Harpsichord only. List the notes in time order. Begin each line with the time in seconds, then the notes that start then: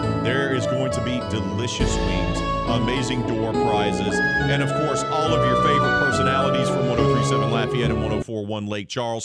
0.03 A4
0.62 D5
0.92 C#5
1.21 B4
1.80 A4
2.39 C#5
2.67 B4
2.96 A4
3.54 G#4
4.12 G#5
4.40 F#5
4.70 E5
5.28 D5
5.84 F#5
6.12 E5
6.42 D5
6.99 C#5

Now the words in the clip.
There is going to be delicious wings, amazing door prizes, and of course, all of your favorite personalities from 1037 Lafayette and 1041 Lake Charles.